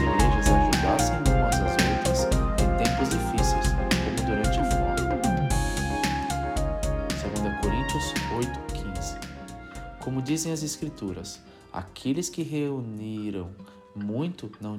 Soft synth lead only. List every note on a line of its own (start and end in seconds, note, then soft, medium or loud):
0.00 0.21 A#5 loud
0.20 0.74 G#5 loud
0.73 1.01 G5 loud
0.99 1.25 F5 loud
1.26 1.54 F5 loud
1.52 2.07 G5 loud
2.05 2.34 C5 medium
2.32 2.60 D#5 medium
2.59 3.13 F5 loud
3.12 3.38 G5 loud
3.38 3.88 G#5 medium
4.18 4.46 G5 medium
4.44 5.23 F5 loud
5.24 5.52 G5 loud
5.50 6.32 G#5 loud
6.30 6.58 F5 loud
6.57 7.36 D#5 loud
7.36 7.61 G#5 loud
7.63 8.38 A#5 loud
8.42 8.54 G#5 loud
8.69 9.45 F5 loud
9.49 10.03 F5 loud
10.02 10.54 G5 loud
10.55 10.67 C5 medium
10.81 11.09 D#5 loud
11.08 11.61 F5 loud
11.61 11.73 G5 medium
11.88 12.37 A#5 loud
12.67 13.43 D#5 loud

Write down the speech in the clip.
igrejas ajudassem umas às outras em tempos difíceis, como durante a fome. 2 Coríntios 8,15 Como dizem as Escrituras, aqueles que reuniram muito não